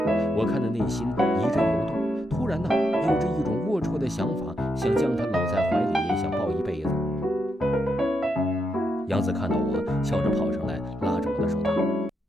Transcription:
X:1
M:4/4
L:1/8
Q:"Swing" 1/4=159
K:F#mix
V:1 name="Grand piano"
[EBce]3 z3 [FBcf] [=D=d] | [E=Acde]3 z3 [=Gce=g] [EAce] | [FB=d^ef]3 z4 z | z =G _B =d _e =e =f =g |
f =d z6 | (3B A B c e2 z3 | [K:F#] z2 =A ^A2 c c2- | c z =A B2 c c2 |]
V:2 name="Grand piano"
[E,,G,]2 [F,G,CE] z [B,,,B,,]2 [F,G,CE] z | =A,,,2 [=G,=A,C] z E,,,2 [G,A,C] z | =D,,2 [F,B,=D] z =A,,,2 [F,B,D] z | =C,,2 [_B,=C_E] z =F,,2 [=G,=A,E=F] z |
=G,,2 [=G,B,F] z [=D,,F,]2 [G,B,F] z | C,,2 [B,CE] z F,,2 [A,EF] z | [K:F#] [F,,A,]2 [F,G,A,D] z [C,,C,]2 [F,G,A,D] z | B,,,2 [=A,B,C=D] z [=E,,G,]2 [F,G,CD=E] z |]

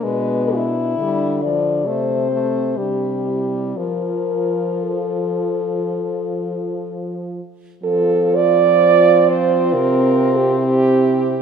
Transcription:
X:1
M:4/4
L:1/16
Q:1/4=62
K:F
V:1 name="French horn"
=B2 E4 d2 c4 G4 | B4 A8- A2 z2 | F12 E4 |]
V:2 name="French horn"
D8 C4 D2 E2 | F12- F2 z2 | A2 d4 c2 B3 G G4 |]
V:3 name="French horn" clef=bass
^G,2 z2 =G,2 F,2 A,2 A,2 G,4 | F,12- F,2 z2 | C16 |]
V:4 name="French horn" clef=bass
=B,,4 D,4 C,4 C,4 | F,12- F,2 z2 | F,8 C,8 |]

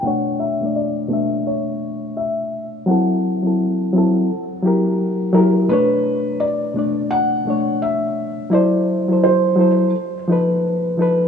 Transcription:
X:1
M:4/4
L:1/16
Q:"Swing 16ths" 1/4=85
K:Bm
V:1 name="Felt piano"
f2 e2 d4 c4 e4 | f12- f2 ^A2 | B4 d4 f4 e4 | d4 =c4 z8 |]
V:2 name="Reed electric piano"
[B,,A,Dc]2 z [B,,A,Dd]2 z [B,,A,De]6 z4 | [F,=CEA]2 z [F,CEA]2 z [F,CEA]2 z2 [F,EG^A]3 z [F,EGA]2 | [B,,A,Dc]4- [B,,A,Dc] z [B,,A,Dd]3 z [B,,A,Dc]4- [B,,A,Dc] z | [F,EA=c]2 z [F,EAc]2 z [F,EAc]2 z2 [=F,_EAB]3 z [F,EAB]2 |]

